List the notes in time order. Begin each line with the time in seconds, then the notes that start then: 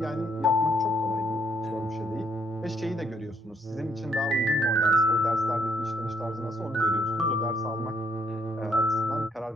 Already playing: A2 E6
0.44 A5
3.55 A2
4.13 A6
4.31 B6
4.47 A6
4.62 G6
4.76 F#6
4.83 E6 F#6
4.93 E6
6.75 F#6
6.80 E6
7.20 D6
8.72 E6